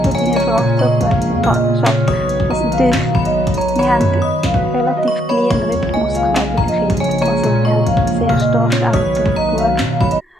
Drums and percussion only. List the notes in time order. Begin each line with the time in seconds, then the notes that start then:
0.04 kick, closed hi-hat
0.11 closed hi-hat
0.18 closed hi-hat
0.26 closed hi-hat
0.33 closed hi-hat
0.40 closed hi-hat
0.58 closed hi-hat
1.01 closed hi-hat
1.11 kick
1.22 closed hi-hat
1.44 kick
1.54 closed hi-hat
1.86 snare, clap, closed hi-hat
2.08 kick, closed hi-hat
2.29 closed hi-hat
2.40 kick
2.72 closed hi-hat
2.93 snare, clap, closed hi-hat
3.15 kick
3.25 closed hi-hat
3.47 kick, closed hi-hat
3.54 closed hi-hat
3.61 closed hi-hat
3.68 closed hi-hat
3.76 closed hi-hat
3.83 closed hi-hat
4.01 closed hi-hat
4.43 snare, closed hi-hat
4.54 kick
5.51 kick, closed hi-hat
5.72 closed hi-hat
5.83 kick
6.15 closed hi-hat
6.36 snare, clap, closed hi-hat
6.58 kick
6.68 closed hi-hat
6.90 kick, closed hi-hat
6.97 closed hi-hat
7.04 closed hi-hat
7.11 closed hi-hat
7.18 closed hi-hat
7.26 closed hi-hat
7.44 closed hi-hat
7.87 closed hi-hat
7.97 kick
8.07 closed hi-hat
8.29 kick
8.40 closed hi-hat
8.71 snare, clap, closed hi-hat
8.93 kick, closed hi-hat
9.15 closed hi-hat
9.26 kick
9.58 closed hi-hat
9.79 snare, clap, closed hi-hat
10.01 kick
10.11 closed hi-hat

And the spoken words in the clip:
deine Frage zurück wegen der Partnerschaft. Was natürlich, wir haben relativ kleinen Rhythmus gehabt bei den Kindern. Also wir haben sehr stark auch darauf geschaut,